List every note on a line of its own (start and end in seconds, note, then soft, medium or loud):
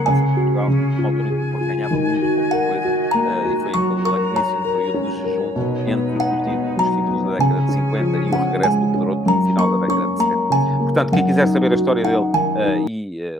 0.00 1.61 C#4 medium
0.00 1.65 G#4 medium
0.00 0.43 F#5 medium
0.06 0.66 C#3 medium
0.06 1.55 G#5 medium
0.37 0.66 F#4 medium
0.65 1.87 C#3 medium
0.65 3.70 G#5 medium
0.99 1.59 F4 soft
1.30 1.89 G#4 soft
1.61 1.90 F4 soft
1.89 3.70 D#3 medium
1.89 5.52 F#4 medium
1.89 3.72 D#5 medium
2.22 2.83 F#4 soft
2.51 3.71 A#4 medium
2.51 3.09 F#5 medium
2.85 3.43 F#4 soft
3.11 3.73 A#3 soft
3.11 3.75 A#5 medium
3.45 3.74 F#4 soft
3.74 5.52 F#3 medium
3.74 7.35 C#5 medium
3.74 5.54 A#5 medium
3.74 4.02 C#6 medium
4.04 4.63 A#4 soft
4.04 4.36 C#6 medium
4.35 5.52 C#5 soft
4.35 5.22 A#5 medium
4.65 5.23 A#4 soft
4.94 5.54 C#4 medium
5.24 5.54 A#4 medium
5.56 7.35 B2 medium
5.56 7.37 D#4 medium
5.56 7.37 B4 medium
5.87 6.45 B3 medium
6.16 7.35 D#4 medium
6.20 6.81 F#5 medium
6.47 7.06 B3 medium
6.76 7.37 F#3 medium
6.76 7.41 A#5 medium
7.07 7.38 B3 medium
7.38 9.22 C#3 medium
7.38 9.24 C#4 medium
7.38 9.24 G#4 medium
7.38 9.24 G#5 medium
7.38 8.60 G#5 medium
7.69 8.31 C#4 soft
8.00 9.22 F3 medium
8.32 8.93 C#4 soft
8.32 8.65 F#5 medium
8.63 9.25 G#3 soft
8.63 9.28 G#5 medium
8.94 9.25 C#4 soft
9.26 11.07 F#2 medium
9.26 9.59 A#5 medium
9.57 10.18 A#3 soft
9.57 9.87 C#6 medium
9.88 11.08 C#4 medium
9.88 10.21 C#6 medium
10.19 10.79 A#3 soft
10.19 10.51 A#5 medium
10.50 11.10 C#3 soft
10.50 11.08 G#5 medium
10.80 11.10 A#3 soft
11.12 12.87 F#2 medium
11.12 12.03 F#5 medium
11.42 12.01 D#4 soft
11.72 12.87 F#4 medium
12.03 12.63 D#4 soft
12.03 12.35 F#5 medium
12.34 12.87 D#3 soft
12.34 12.87 G#5 medium
12.65 12.87 D#4 soft